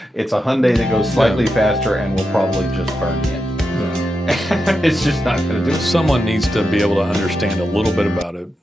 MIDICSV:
0, 0, Header, 1, 4, 480
1, 0, Start_track
1, 0, Key_signature, 0, "major"
1, 0, Tempo, 709220
1, 509, Time_signature, 4, 2, 24, 8
1, 5565, End_track
2, 0, Start_track
2, 0, Title_t, "Twelve-string acoustic guitar"
2, 0, Program_c, 0, 25
2, 505, Note_on_c, 0, 48, 66
2, 509, Note_on_c, 0, 55, 67
2, 513, Note_on_c, 0, 60, 65
2, 517, Note_on_c, 0, 64, 68
2, 519, Note_on_c, 0, 67, 77
2, 737, Note_off_c, 0, 67, 0
2, 745, Note_on_c, 0, 67, 49
2, 747, Note_off_c, 0, 48, 0
2, 747, Note_off_c, 0, 64, 0
2, 749, Note_off_c, 0, 55, 0
2, 751, Note_off_c, 0, 60, 0
2, 756, Note_on_c, 0, 64, 47
2, 765, Note_on_c, 0, 60, 43
2, 983, Note_off_c, 0, 60, 0
2, 984, Note_on_c, 0, 48, 63
2, 986, Note_on_c, 0, 55, 69
2, 987, Note_off_c, 0, 67, 0
2, 988, Note_off_c, 0, 64, 0
2, 991, Note_on_c, 0, 60, 70
2, 996, Note_on_c, 0, 64, 71
2, 998, Note_on_c, 0, 67, 74
2, 1216, Note_off_c, 0, 67, 0
2, 1224, Note_on_c, 0, 67, 49
2, 1226, Note_off_c, 0, 64, 0
2, 1227, Note_off_c, 0, 48, 0
2, 1228, Note_off_c, 0, 55, 0
2, 1230, Note_off_c, 0, 60, 0
2, 1234, Note_on_c, 0, 64, 42
2, 1243, Note_on_c, 0, 60, 38
2, 1466, Note_on_c, 0, 55, 51
2, 1467, Note_off_c, 0, 60, 0
2, 1467, Note_off_c, 0, 67, 0
2, 1472, Note_off_c, 0, 64, 0
2, 1475, Note_on_c, 0, 60, 51
2, 1480, Note_on_c, 0, 64, 62
2, 1485, Note_on_c, 0, 67, 66
2, 1695, Note_off_c, 0, 67, 0
2, 1704, Note_on_c, 0, 67, 48
2, 1706, Note_off_c, 0, 64, 0
2, 1708, Note_off_c, 0, 55, 0
2, 1713, Note_off_c, 0, 60, 0
2, 1714, Note_on_c, 0, 64, 40
2, 1724, Note_on_c, 0, 60, 38
2, 1942, Note_off_c, 0, 60, 0
2, 1942, Note_on_c, 0, 48, 69
2, 1945, Note_on_c, 0, 55, 73
2, 1946, Note_off_c, 0, 64, 0
2, 1947, Note_off_c, 0, 67, 0
2, 1950, Note_on_c, 0, 60, 64
2, 1954, Note_on_c, 0, 64, 70
2, 1958, Note_on_c, 0, 67, 72
2, 2177, Note_off_c, 0, 67, 0
2, 2185, Note_on_c, 0, 67, 45
2, 2186, Note_off_c, 0, 48, 0
2, 2186, Note_off_c, 0, 64, 0
2, 2188, Note_off_c, 0, 55, 0
2, 2190, Note_off_c, 0, 60, 0
2, 2194, Note_on_c, 0, 64, 41
2, 2204, Note_on_c, 0, 60, 42
2, 2422, Note_off_c, 0, 60, 0
2, 2424, Note_on_c, 0, 53, 68
2, 2426, Note_on_c, 0, 57, 63
2, 2428, Note_off_c, 0, 67, 0
2, 2430, Note_off_c, 0, 64, 0
2, 2430, Note_on_c, 0, 60, 71
2, 2432, Note_on_c, 0, 65, 70
2, 2439, Note_on_c, 0, 67, 72
2, 2650, Note_off_c, 0, 67, 0
2, 2658, Note_on_c, 0, 67, 51
2, 2663, Note_off_c, 0, 65, 0
2, 2667, Note_off_c, 0, 53, 0
2, 2668, Note_off_c, 0, 57, 0
2, 2669, Note_off_c, 0, 60, 0
2, 2672, Note_on_c, 0, 65, 45
2, 2677, Note_on_c, 0, 60, 45
2, 2899, Note_on_c, 0, 53, 69
2, 2900, Note_off_c, 0, 60, 0
2, 2901, Note_on_c, 0, 57, 68
2, 2902, Note_off_c, 0, 65, 0
2, 2902, Note_off_c, 0, 67, 0
2, 2908, Note_on_c, 0, 60, 69
2, 2910, Note_on_c, 0, 67, 69
2, 2911, Note_on_c, 0, 65, 68
2, 3129, Note_off_c, 0, 67, 0
2, 3137, Note_on_c, 0, 67, 50
2, 3140, Note_off_c, 0, 65, 0
2, 3145, Note_off_c, 0, 53, 0
2, 3146, Note_off_c, 0, 57, 0
2, 3148, Note_on_c, 0, 65, 46
2, 3149, Note_off_c, 0, 60, 0
2, 3159, Note_on_c, 0, 60, 38
2, 3377, Note_on_c, 0, 57, 56
2, 3378, Note_off_c, 0, 60, 0
2, 3383, Note_off_c, 0, 67, 0
2, 3386, Note_off_c, 0, 65, 0
2, 3387, Note_on_c, 0, 60, 53
2, 3394, Note_on_c, 0, 65, 56
2, 3396, Note_on_c, 0, 67, 61
2, 3606, Note_off_c, 0, 67, 0
2, 3614, Note_on_c, 0, 67, 43
2, 3618, Note_off_c, 0, 65, 0
2, 3623, Note_off_c, 0, 57, 0
2, 3624, Note_off_c, 0, 60, 0
2, 3626, Note_on_c, 0, 65, 38
2, 3632, Note_on_c, 0, 60, 39
2, 3854, Note_off_c, 0, 60, 0
2, 3855, Note_on_c, 0, 53, 73
2, 3857, Note_off_c, 0, 65, 0
2, 3857, Note_on_c, 0, 57, 71
2, 3858, Note_off_c, 0, 67, 0
2, 3862, Note_on_c, 0, 60, 69
2, 3865, Note_on_c, 0, 65, 69
2, 3866, Note_on_c, 0, 67, 75
2, 4093, Note_off_c, 0, 67, 0
2, 4101, Note_on_c, 0, 67, 48
2, 4102, Note_off_c, 0, 53, 0
2, 4103, Note_off_c, 0, 57, 0
2, 4103, Note_off_c, 0, 65, 0
2, 4106, Note_off_c, 0, 60, 0
2, 4111, Note_on_c, 0, 65, 47
2, 4123, Note_on_c, 0, 60, 46
2, 4345, Note_off_c, 0, 67, 0
2, 4348, Note_on_c, 0, 53, 76
2, 4350, Note_off_c, 0, 65, 0
2, 4351, Note_on_c, 0, 55, 80
2, 4352, Note_off_c, 0, 60, 0
2, 4355, Note_on_c, 0, 58, 68
2, 4358, Note_on_c, 0, 62, 69
2, 4361, Note_on_c, 0, 67, 77
2, 4573, Note_off_c, 0, 67, 0
2, 4581, Note_on_c, 0, 67, 57
2, 4583, Note_off_c, 0, 62, 0
2, 4589, Note_off_c, 0, 53, 0
2, 4589, Note_off_c, 0, 58, 0
2, 4590, Note_off_c, 0, 55, 0
2, 4592, Note_on_c, 0, 62, 45
2, 4598, Note_on_c, 0, 58, 43
2, 4819, Note_off_c, 0, 58, 0
2, 4820, Note_on_c, 0, 53, 65
2, 4822, Note_off_c, 0, 62, 0
2, 4825, Note_off_c, 0, 67, 0
2, 4826, Note_on_c, 0, 55, 72
2, 4827, Note_on_c, 0, 58, 68
2, 4830, Note_on_c, 0, 62, 76
2, 4833, Note_on_c, 0, 67, 76
2, 5050, Note_off_c, 0, 67, 0
2, 5059, Note_on_c, 0, 67, 48
2, 5061, Note_off_c, 0, 62, 0
2, 5065, Note_off_c, 0, 53, 0
2, 5067, Note_off_c, 0, 55, 0
2, 5068, Note_off_c, 0, 58, 0
2, 5070, Note_on_c, 0, 62, 43
2, 5078, Note_on_c, 0, 58, 39
2, 5300, Note_off_c, 0, 58, 0
2, 5300, Note_on_c, 0, 55, 54
2, 5304, Note_off_c, 0, 67, 0
2, 5305, Note_off_c, 0, 62, 0
2, 5308, Note_on_c, 0, 58, 55
2, 5313, Note_on_c, 0, 62, 58
2, 5320, Note_on_c, 0, 67, 64
2, 5534, Note_off_c, 0, 67, 0
2, 5542, Note_on_c, 0, 67, 49
2, 5544, Note_off_c, 0, 55, 0
2, 5546, Note_off_c, 0, 62, 0
2, 5548, Note_off_c, 0, 58, 0
2, 5565, Note_off_c, 0, 67, 0
2, 5565, End_track
3, 0, Start_track
3, 0, Title_t, "Fretless electric bass"
3, 0, Program_c, 1, 35
3, 511, Note_on_c, 1, 36, 77
3, 1444, Note_off_c, 1, 36, 0
3, 1467, Note_on_c, 1, 43, 80
3, 1691, Note_off_c, 1, 43, 0
3, 1708, Note_on_c, 1, 36, 73
3, 2402, Note_off_c, 1, 36, 0
3, 2433, Note_on_c, 1, 41, 79
3, 3365, Note_off_c, 1, 41, 0
3, 3388, Note_on_c, 1, 36, 80
3, 3611, Note_off_c, 1, 36, 0
3, 3634, Note_on_c, 1, 41, 69
3, 4324, Note_off_c, 1, 41, 0
3, 4354, Note_on_c, 1, 41, 83
3, 5284, Note_off_c, 1, 41, 0
3, 5307, Note_on_c, 1, 41, 82
3, 5530, Note_off_c, 1, 41, 0
3, 5565, End_track
4, 0, Start_track
4, 0, Title_t, "Drums"
4, 513, Note_on_c, 9, 36, 88
4, 514, Note_on_c, 9, 42, 69
4, 580, Note_off_c, 9, 36, 0
4, 582, Note_off_c, 9, 42, 0
4, 753, Note_on_c, 9, 42, 52
4, 821, Note_off_c, 9, 42, 0
4, 990, Note_on_c, 9, 42, 75
4, 994, Note_on_c, 9, 37, 85
4, 1058, Note_off_c, 9, 42, 0
4, 1061, Note_off_c, 9, 37, 0
4, 1235, Note_on_c, 9, 42, 57
4, 1302, Note_off_c, 9, 42, 0
4, 1474, Note_on_c, 9, 42, 68
4, 1542, Note_off_c, 9, 42, 0
4, 1711, Note_on_c, 9, 42, 54
4, 1779, Note_off_c, 9, 42, 0
4, 1947, Note_on_c, 9, 42, 67
4, 1950, Note_on_c, 9, 37, 86
4, 2015, Note_off_c, 9, 42, 0
4, 2018, Note_off_c, 9, 37, 0
4, 2192, Note_on_c, 9, 36, 68
4, 2192, Note_on_c, 9, 42, 51
4, 2259, Note_off_c, 9, 42, 0
4, 2260, Note_off_c, 9, 36, 0
4, 2431, Note_on_c, 9, 42, 67
4, 2433, Note_on_c, 9, 36, 91
4, 2499, Note_off_c, 9, 42, 0
4, 2501, Note_off_c, 9, 36, 0
4, 2673, Note_on_c, 9, 42, 52
4, 2741, Note_off_c, 9, 42, 0
4, 2915, Note_on_c, 9, 42, 62
4, 2918, Note_on_c, 9, 38, 97
4, 2983, Note_off_c, 9, 42, 0
4, 2986, Note_off_c, 9, 38, 0
4, 3154, Note_on_c, 9, 42, 52
4, 3221, Note_off_c, 9, 42, 0
4, 3396, Note_on_c, 9, 42, 62
4, 3463, Note_off_c, 9, 42, 0
4, 3638, Note_on_c, 9, 42, 50
4, 3706, Note_off_c, 9, 42, 0
4, 3878, Note_on_c, 9, 42, 65
4, 3881, Note_on_c, 9, 38, 90
4, 3946, Note_off_c, 9, 42, 0
4, 3949, Note_off_c, 9, 38, 0
4, 4115, Note_on_c, 9, 36, 75
4, 4117, Note_on_c, 9, 42, 52
4, 4183, Note_off_c, 9, 36, 0
4, 4184, Note_off_c, 9, 42, 0
4, 4354, Note_on_c, 9, 36, 94
4, 4354, Note_on_c, 9, 42, 71
4, 4422, Note_off_c, 9, 36, 0
4, 4422, Note_off_c, 9, 42, 0
4, 4596, Note_on_c, 9, 42, 55
4, 4664, Note_off_c, 9, 42, 0
4, 4836, Note_on_c, 9, 42, 69
4, 4839, Note_on_c, 9, 38, 91
4, 4903, Note_off_c, 9, 42, 0
4, 4907, Note_off_c, 9, 38, 0
4, 5076, Note_on_c, 9, 42, 55
4, 5143, Note_off_c, 9, 42, 0
4, 5314, Note_on_c, 9, 42, 65
4, 5382, Note_off_c, 9, 42, 0
4, 5565, End_track
0, 0, End_of_file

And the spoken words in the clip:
it's a Hyundai that goes slightly faster and will probably just burn the engine up. Yeah. it's just not going to do it. Someone needs to be able to understand a little bit about it